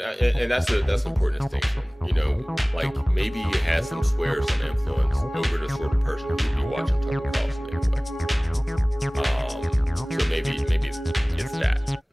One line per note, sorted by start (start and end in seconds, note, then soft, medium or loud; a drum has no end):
0.21 0.25 C#2 medium
0.21 12.02 C#4 medium
0.21 kick loud
0.34 0.38 C#3 medium
0.34 12.02 G#5 medium
0.49 12.02 G#4 medium
0.58 0.64 E2 medium
0.68 0.79 C#2 medium
0.68 kick loud
0.68 clap loud
0.82 0.94 C#2 loud
0.86 8.50 C#6 medium
0.92 1.00 C#3 medium
0.92 kick medium
1.06 1.14 E3 medium
1.16 1.23 C#2 medium
1.16 kick loud
1.40 1.47 C#3 loud
1.53 1.59 C#2 medium
1.63 1.68 C#2 medium
1.63 kick loud
1.63 clap loud
1.77 1.80 C#3 medium
2.01 2.07 E2 medium
2.11 2.22 C#2 medium
2.11 kick loud
2.25 2.37 C#2 medium
2.35 2.42 C#3 medium
2.49 2.57 E3 medium
2.59 2.66 C#2 medium
2.59 kick loud
2.59 clap loud
2.83 2.90 C#3 loud
2.96 3.02 C#2 medium
3.07 3.11 C#2 medium
3.07 kick loud
3.20 3.23 C#3 medium
3.44 3.49 E2 medium
3.54 3.65 C#2 medium
3.54 kick loud
3.54 clap loud
3.67 3.80 C#2 loud
3.78 3.85 C#3 medium
3.91 4.00 E3 medium
4.02 4.09 C#2 medium
4.02 kick loud
4.26 4.33 C#3 loud
4.39 4.45 C#2 medium
4.49 4.54 C#2 medium
4.49 kick loud
4.49 clap loud
4.63 4.66 C#3 medium
4.73 kick medium
4.87 4.92 E2 medium
4.97 5.08 C#2 medium
4.97 kick loud
5.10 5.22 C#2 loud
5.21 5.28 C#3 medium
5.34 5.43 E3 medium
5.44 5.52 C#2 medium
5.44 kick loud
5.44 clap loud
5.68 5.76 C#3 loud
5.82 5.88 C#2 medium
5.92 5.97 C#2 medium
5.92 kick loud
6.06 6.09 C#3 medium
6.29 6.35 E2 medium
6.40 6.51 C#2 medium
6.40 kick loud
6.40 clap loud
6.53 6.65 C#2 loud
6.64 6.71 C#3 medium
6.77 6.86 E3 medium
6.87 6.95 C#2 medium
6.87 kick loud
7.11 7.19 C#3 loud
7.24 7.30 C#2 medium
7.35 7.39 C#2 medium
7.35 kick loud
7.35 clap loud
7.48 7.52 C#3 medium
7.72 7.78 E2 medium
7.83 7.87 C#2 medium
7.83 kick loud
7.83 shaker medium
7.95 8.00 C#3 medium
7.95 shaker soft
8.06 shaker medium
8.19 8.26 E2 medium
8.19 shaker soft
8.30 8.41 C#2 medium
8.30 kick loud
8.30 clap loud
8.30 shaker soft
8.43 8.56 E2 medium
8.43 shaker soft
8.48 12.02 F#6 medium
8.54 8.61 C#3 medium
8.54 kick medium
8.54 shaker loud
8.67 8.76 E3 medium
8.67 shaker soft
8.78 8.85 C#2 medium
8.78 kick loud
8.78 shaker soft
8.91 shaker soft
9.01 9.09 C#3 loud
9.01 shaker medium
9.15 9.21 C#2 medium
9.15 shaker soft
9.25 9.30 C#2 medium
9.25 kick loud
9.25 clap loud
9.25 shaker soft
9.39 9.42 C#3 medium
9.39 shaker soft
9.49 shaker medium
9.63 9.69 E2 medium
9.63 shaker soft
9.73 9.84 C#2 medium
9.73 kick loud
9.73 shaker soft
9.86 9.99 E2 medium
9.86 shaker soft
9.97 10.04 C#3 medium
9.97 shaker medium
10.10 10.19 E3 medium
10.10 shaker soft
10.21 10.28 C#2 medium
10.21 kick loud
10.21 clap loud
10.21 shaker soft
10.35 shaker soft
10.45 10.52 C#3 loud
10.45 shaker medium
10.58 10.64 C#2 medium
10.58 shaker soft
10.68 10.73 C#2 medium
10.68 kick loud
10.68 shaker soft
10.81 10.85 C#3 medium
10.81 shaker soft
10.93 shaker medium
11.05 11.11 E2 medium
11.05 shaker soft
11.16 11.27 C#2 medium
11.16 kick loud
11.16 clap loud
11.16 shaker medium
11.29 11.41 E2 medium
11.29 shaker soft
11.39 11.47 C#3 medium
11.39 shaker medium
11.53 11.62 E3 medium
11.53 shaker soft
11.63 11.71 C#2 medium
11.63 kick loud
11.63 shaker soft
11.77 shaker soft
11.87 11.95 C#3 loud
11.87 shaker medium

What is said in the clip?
and that's a, that's an important distinction. You know, like maybe he has some sway or some influence over the sort of person who would be watching Tucker Carlson anyway. Um, so maybe maybe it's that.